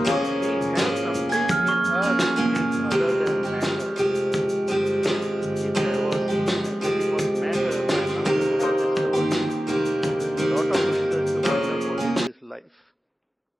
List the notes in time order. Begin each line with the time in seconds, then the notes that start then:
Already playing: A#4
0.05 F1 F3 A#3 C#4 F4 G#4, kick, shaker
0.09 G#4 C#5
0.24 shaker
0.43 shaker
0.60 F1, shaker
0.75 G#1 F3 A#3 C#4 G#4, snare, shaker
0.96 shaker
1.13 F1, shaker
1.29 A#3 C#4 G#4 G#6, shaker
1.49 F2 F6, kick, shaker
1.67 C#6, shaker
1.85 F2, shaker
2.02 A#3 C#4 G#4, shaker
2.19 snare, shaker
2.36 F1 F3 A#3 C#4 G#4, shaker
2.55 F1, kick, shaker
2.72 shaker
2.74 G1, shaker
2.90 F1 F2 C3 F3 G#3 C4 G4, kick, shaker
3.08 shaker
3.26 kick, shaker
3.43 G1 F3 G#3 C4 G4, shaker
3.61 snare, shaker
3.63 shaker
3.80 shaker
3.96 F1 F3 G#3 C4 G4, shaker
4.15 shaker
4.32 shaker
4.34 kick, shaker
4.49 shaker
4.68 F3 G#3, shaker
4.70 G1 C4 G4, shaker
4.86 shaker
5.03 G#1 F3 G#3 C4 G4, snare, shaker
5.07 shaker
5.22 shaker
5.42 G1, shaker
5.56 shaker
5.60 shaker
5.75 F1 F2 C3 F3 G#3 C4 G4, kick, shaker
5.94 shaker
6.11 kick, shaker
6.28 G1 F3 G#3 C4 G4, shaker
6.47 snare, shaker
6.48 shaker
6.65 shaker
6.81 F1 F3 G#3 C4 G4, shaker
7.01 shaker
7.19 kick, shaker
7.35 shaker
7.53 F1 F3 G#3 C4 G4, shaker
7.71 shaker
7.89 G1 F3 G#3 C4 G4, snare, shaker
8.06 snare, shaker
8.25 F1 F2 C3 D#3 A#3 C4 G4, kick, shaker
8.41 shaker
8.44 shaker
8.59 A#3 D#4, shaker
8.63 C5
8.78 shaker
8.95 kick, shaker
9.13 G1 D#3 A#3 C4 G4, shaker
9.31 snare, shaker
9.50 shaker
9.67 F1 D#3 A#3 C4 G4, shaker
9.86 shaker
10.03 kick, shaker
10.20 shaker
10.37 F1 D#3 A#3 C4 G4, shaker
10.57 shaker
10.73 G1 D#3 A#3 C4, snare, shaker
10.75 G4, shaker
10.92 snare, shaker
11.10 G1, shaker
11.27 shaker
11.43 F1 F3 A#3 C#4 G#4, kick, shaker
11.49 C#5
11.63 shaker
11.81 shaker
11.98 F1 A#3 C#4 G#4, shaker
12.16 snare, shaker